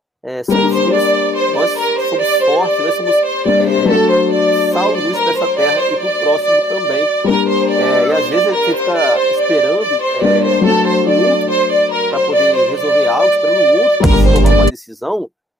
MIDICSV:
0, 0, Header, 1, 7, 480
1, 0, Start_track
1, 0, Key_signature, -2, "minor"
1, 0, Tempo, 422535
1, 588, Time_signature, 4, 2, 24, 8
1, 16713, End_track
2, 0, Start_track
2, 0, Title_t, "Violin section"
2, 0, Program_c, 0, 48
2, 589, Note_on_c, 0, 70, 98
2, 800, Note_off_c, 0, 70, 0
2, 831, Note_on_c, 0, 72, 90
2, 1041, Note_off_c, 0, 72, 0
2, 1070, Note_on_c, 0, 74, 84
2, 1521, Note_off_c, 0, 74, 0
2, 1550, Note_on_c, 0, 72, 85
2, 1760, Note_off_c, 0, 72, 0
2, 1790, Note_on_c, 0, 74, 77
2, 2000, Note_off_c, 0, 74, 0
2, 2029, Note_on_c, 0, 70, 82
2, 2240, Note_off_c, 0, 70, 0
2, 2269, Note_on_c, 0, 72, 79
2, 2480, Note_off_c, 0, 72, 0
2, 2509, Note_on_c, 0, 74, 94
2, 2720, Note_off_c, 0, 74, 0
2, 2750, Note_on_c, 0, 72, 82
2, 2960, Note_off_c, 0, 72, 0
2, 2988, Note_on_c, 0, 74, 73
2, 3439, Note_off_c, 0, 74, 0
2, 3469, Note_on_c, 0, 74, 74
2, 3680, Note_off_c, 0, 74, 0
2, 3707, Note_on_c, 0, 72, 75
2, 3919, Note_off_c, 0, 72, 0
2, 3948, Note_on_c, 0, 74, 80
2, 4159, Note_off_c, 0, 74, 0
2, 4188, Note_on_c, 0, 72, 83
2, 4399, Note_off_c, 0, 72, 0
2, 4429, Note_on_c, 0, 69, 108
2, 4640, Note_off_c, 0, 69, 0
2, 4670, Note_on_c, 0, 72, 90
2, 4880, Note_off_c, 0, 72, 0
2, 4909, Note_on_c, 0, 74, 88
2, 5360, Note_off_c, 0, 74, 0
2, 5390, Note_on_c, 0, 72, 87
2, 5600, Note_off_c, 0, 72, 0
2, 5629, Note_on_c, 0, 74, 78
2, 5840, Note_off_c, 0, 74, 0
2, 5870, Note_on_c, 0, 70, 86
2, 6080, Note_off_c, 0, 70, 0
2, 6109, Note_on_c, 0, 72, 80
2, 6320, Note_off_c, 0, 72, 0
2, 6347, Note_on_c, 0, 74, 103
2, 6558, Note_off_c, 0, 74, 0
2, 6587, Note_on_c, 0, 72, 80
2, 6799, Note_off_c, 0, 72, 0
2, 6827, Note_on_c, 0, 74, 78
2, 7279, Note_off_c, 0, 74, 0
2, 7309, Note_on_c, 0, 74, 88
2, 7520, Note_off_c, 0, 74, 0
2, 7548, Note_on_c, 0, 74, 78
2, 8225, Note_off_c, 0, 74, 0
2, 8267, Note_on_c, 0, 70, 101
2, 8479, Note_off_c, 0, 70, 0
2, 8508, Note_on_c, 0, 72, 87
2, 8719, Note_off_c, 0, 72, 0
2, 8749, Note_on_c, 0, 74, 82
2, 9200, Note_off_c, 0, 74, 0
2, 9229, Note_on_c, 0, 72, 88
2, 9440, Note_off_c, 0, 72, 0
2, 9469, Note_on_c, 0, 74, 80
2, 9680, Note_off_c, 0, 74, 0
2, 9708, Note_on_c, 0, 70, 80
2, 9919, Note_off_c, 0, 70, 0
2, 9948, Note_on_c, 0, 72, 79
2, 10159, Note_off_c, 0, 72, 0
2, 10187, Note_on_c, 0, 74, 94
2, 10399, Note_off_c, 0, 74, 0
2, 10428, Note_on_c, 0, 72, 83
2, 10639, Note_off_c, 0, 72, 0
2, 10667, Note_on_c, 0, 74, 75
2, 11119, Note_off_c, 0, 74, 0
2, 11146, Note_on_c, 0, 74, 77
2, 11358, Note_off_c, 0, 74, 0
2, 11387, Note_on_c, 0, 72, 74
2, 11599, Note_off_c, 0, 72, 0
2, 11628, Note_on_c, 0, 74, 81
2, 11839, Note_off_c, 0, 74, 0
2, 11867, Note_on_c, 0, 72, 86
2, 12079, Note_off_c, 0, 72, 0
2, 12107, Note_on_c, 0, 69, 113
2, 12319, Note_off_c, 0, 69, 0
2, 12348, Note_on_c, 0, 72, 91
2, 12559, Note_off_c, 0, 72, 0
2, 12589, Note_on_c, 0, 74, 87
2, 13040, Note_off_c, 0, 74, 0
2, 13070, Note_on_c, 0, 72, 92
2, 13280, Note_off_c, 0, 72, 0
2, 13309, Note_on_c, 0, 74, 82
2, 13520, Note_off_c, 0, 74, 0
2, 13550, Note_on_c, 0, 70, 81
2, 13760, Note_off_c, 0, 70, 0
2, 13789, Note_on_c, 0, 72, 79
2, 14000, Note_off_c, 0, 72, 0
2, 14028, Note_on_c, 0, 74, 102
2, 14239, Note_off_c, 0, 74, 0
2, 14269, Note_on_c, 0, 72, 80
2, 14480, Note_off_c, 0, 72, 0
2, 14508, Note_on_c, 0, 74, 82
2, 14959, Note_off_c, 0, 74, 0
2, 14990, Note_on_c, 0, 74, 88
2, 15200, Note_off_c, 0, 74, 0
2, 15230, Note_on_c, 0, 74, 81
2, 15906, Note_off_c, 0, 74, 0
2, 15949, Note_on_c, 0, 70, 103
2, 16160, Note_off_c, 0, 70, 0
2, 16190, Note_on_c, 0, 72, 95
2, 16400, Note_off_c, 0, 72, 0
2, 16430, Note_on_c, 0, 74, 87
2, 16713, Note_off_c, 0, 74, 0
2, 16713, End_track
3, 0, Start_track
3, 0, Title_t, "Grand piano"
3, 0, Program_c, 1, 0
3, 549, Note_on_c, 1, 55, 66
3, 582, Note_on_c, 1, 58, 57
3, 614, Note_on_c, 1, 62, 58
3, 648, Note_on_c, 1, 67, 73
3, 804, Control_c, 1, 64, 127
3, 3883, Note_off_c, 1, 55, 0
3, 3899, Note_off_c, 1, 58, 0
3, 3916, Note_off_c, 1, 62, 0
3, 3922, Note_on_c, 1, 55, 54
3, 3932, Note_off_c, 1, 67, 0
3, 3939, Note_on_c, 1, 58, 45
3, 3955, Note_on_c, 1, 62, 45
3, 3973, Note_on_c, 1, 67, 55
3, 4376, Note_on_c, 1, 54, 65
3, 4409, Note_on_c, 1, 57, 62
3, 4415, Note_off_c, 1, 55, 0
3, 4424, Note_off_c, 1, 58, 0
3, 4425, Note_off_c, 1, 62, 0
3, 4440, Note_off_c, 1, 67, 0
3, 4442, Note_on_c, 1, 62, 60
3, 4444, Control_c, 1, 64, 0
3, 4475, Note_on_c, 1, 66, 69
3, 4634, Control_c, 1, 64, 127
3, 8197, Note_off_c, 1, 54, 0
3, 8213, Note_off_c, 1, 57, 0
3, 8229, Note_off_c, 1, 62, 0
3, 8229, Note_on_c, 1, 55, 63
3, 8246, Note_off_c, 1, 66, 0
3, 8263, Note_on_c, 1, 58, 58
3, 8284, Control_c, 1, 64, 0
3, 8296, Note_on_c, 1, 62, 58
3, 8328, Note_on_c, 1, 67, 72
3, 8505, Control_c, 1, 64, 127
3, 11563, Note_off_c, 1, 55, 0
3, 11580, Note_off_c, 1, 58, 0
3, 11597, Note_off_c, 1, 62, 0
3, 11604, Note_on_c, 1, 55, 54
3, 11613, Note_off_c, 1, 67, 0
3, 11619, Note_on_c, 1, 58, 46
3, 11636, Note_on_c, 1, 62, 44
3, 11653, Note_on_c, 1, 67, 59
3, 12055, Note_on_c, 1, 54, 66
3, 12089, Note_on_c, 1, 57, 65
3, 12096, Note_off_c, 1, 55, 0
3, 12104, Note_off_c, 1, 58, 0
3, 12105, Note_off_c, 1, 62, 0
3, 12120, Note_off_c, 1, 67, 0
3, 12121, Control_c, 1, 64, 0
3, 12122, Note_on_c, 1, 62, 61
3, 12155, Note_on_c, 1, 66, 72
3, 12347, Control_c, 1, 64, 127
3, 15876, Note_off_c, 1, 54, 0
3, 15893, Note_off_c, 1, 57, 0
3, 15906, Note_on_c, 1, 55, 65
3, 15910, Note_off_c, 1, 62, 0
3, 15926, Note_off_c, 1, 66, 0
3, 15939, Note_on_c, 1, 58, 60
3, 15963, Control_c, 1, 64, 0
3, 15971, Note_on_c, 1, 62, 62
3, 16004, Note_on_c, 1, 67, 74
3, 16158, Control_c, 1, 64, 127
3, 16713, Note_off_c, 1, 55, 0
3, 16713, Note_off_c, 1, 58, 0
3, 16713, Note_off_c, 1, 62, 0
3, 16713, Note_off_c, 1, 67, 0
3, 16713, End_track
4, 0, Start_track
4, 0, Title_t, "Ambient pad"
4, 0, Program_c, 2, 92
4, 15948, Note_on_c, 2, 50, 89
4, 15948, Note_on_c, 2, 55, 78
4, 15948, Note_on_c, 2, 58, 81
4, 15948, Note_on_c, 2, 67, 96
4, 16713, Note_off_c, 2, 50, 0
4, 16713, Note_off_c, 2, 55, 0
4, 16713, Note_off_c, 2, 58, 0
4, 16713, Note_off_c, 2, 67, 0
4, 16713, End_track
5, 0, Start_track
5, 0, Title_t, "808-style bass"
5, 0, Program_c, 3, 38
5, 15948, Note_on_c, 3, 31, 111
5, 16713, Note_off_c, 3, 31, 0
5, 16713, End_track
6, 0, Start_track
6, 0, Title_t, "Impact"
6, 0, Program_c, 4, 103
6, 15949, Note_on_c, 4, 60, 84
6, 16713, Note_off_c, 4, 60, 0
6, 16713, End_track
7, 0, Start_track
7, 0, Title_t, "Drums"
7, 15948, Note_on_c, 9, 36, 113
7, 15948, Note_on_c, 9, 42, 87
7, 15948, Note_on_c, 9, 49, 100
7, 16061, Note_off_c, 9, 42, 0
7, 16061, Note_off_c, 9, 49, 0
7, 16062, Note_off_c, 9, 36, 0
7, 16310, Note_on_c, 9, 42, 79
7, 16424, Note_off_c, 9, 42, 0
7, 16427, Note_on_c, 9, 42, 74
7, 16540, Note_off_c, 9, 42, 0
7, 16671, Note_on_c, 9, 42, 76
7, 16713, Note_off_c, 9, 42, 0
7, 16713, End_track
0, 0, End_of_file